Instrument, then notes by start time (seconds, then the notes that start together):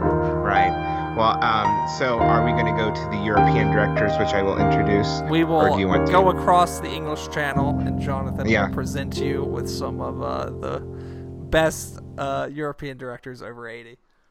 grand piano
0.01 D#2 D#3 D#4 F4
0.05 A#4
0.56 G5
1.65 A#5
2.18 D#2 D#3 D#4 F4 F5
2.22 A#4
3.34 D#2 D#3 C#4 G5
3.38 G4 A#4
3.96 D#5
4.56 D#2 D#3 C#4 G4 F5
4.61 A#4
5.91 D#2 D#3 C#4 G4 C#5
5.95 A#4
7.53 F1 C2 F5
9.16 F4 G4
9.21 A4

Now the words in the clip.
Right. Well, um, so are we going to go to the European directors, which I will introduce? We will or do you want to? go across the English Channel, and Jonathan yeah. will present you with some of uh, the best uh, European directors over 80.